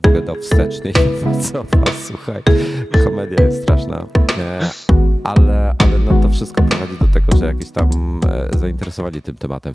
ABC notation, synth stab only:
X:1
M:4/4
L:1/16
Q:"Swing 16ths" 1/4=99
K:C#m
V:1 name="Synth stab"
[C,G,B,E] z2 [C,G,B,E] z2 [C,G,B,E] z [C,G,B,E] z2 [C,G,B,E] z4 | [C,A,B,E] z2 [C,A,B,E] z2 [C,A,B,E] z [C,A,B,E] z2 [C,A,B,E] z4 | [D,G,B,F] z2 [D,G,B,F] z2 [D,G,B,F] z [D,G,B,F] z2 [D,G,B,F] z4 | [D,F,B,F] z2 [D,F,B,F] z2 [D,F,B,F] z [D,F,B,F] z2 [D,F,B,F] z4 |]